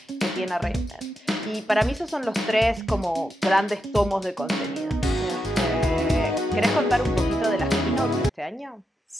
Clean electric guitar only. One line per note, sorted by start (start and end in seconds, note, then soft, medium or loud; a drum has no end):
0.09 0.17 C#4 medium
0.36 0.44 B3 medium
0.47 muted clean electric guitar stroke soft
0.62 0.70 G#3 medium
0.74 0.84 B3 medium
1.01 1.11 C4 medium
1.16 muted clean electric guitar stroke soft
1.28 1.38 D#4 medium
1.42 muted clean electric guitar stroke soft
1.70 1.78 C4 medium
1.81 1.91 B3 medium
2.08 muted clean electric guitar stroke soft
2.23 2.31 C4 medium
2.50 2.58 B3 medium
2.62 muted clean electric guitar stroke soft
2.77 2.85 G#3 medium
2.89 2.99 B3 medium
3.15 3.26 C#4 medium
3.30 muted clean electric guitar stroke soft
3.42 3.52 E4 medium
3.57 muted clean electric guitar stroke soft
3.84 3.92 C#4 medium
3.96 4.06 A3 medium
4.23 muted clean electric guitar stroke soft
4.38 4.46 B3 medium
4.65 4.72 C#4 medium
4.76 muted clean electric guitar stroke soft
4.91 4.99 B3 medium
5.03 5.13 C#4 medium
5.30 5.40 B3 medium
5.45 muted clean electric guitar stroke soft
5.72 5.80 B3 medium
5.84 muted clean electric guitar stroke soft
5.98 6.06 C#4 medium
6.10 6.20 B3 medium
6.37 muted clean electric guitar stroke soft
6.52 6.60 G#3 medium
6.79 6.87 B3 medium
6.91 muted clean electric guitar stroke soft
7.06 7.14 C#4 medium
7.18 7.28 C#4 medium
7.45 7.55 B3 medium
7.60 muted clean electric guitar stroke soft
7.86 7.94 B3 medium
8.14 8.21 C#4 medium
8.25 8.30 B3 medium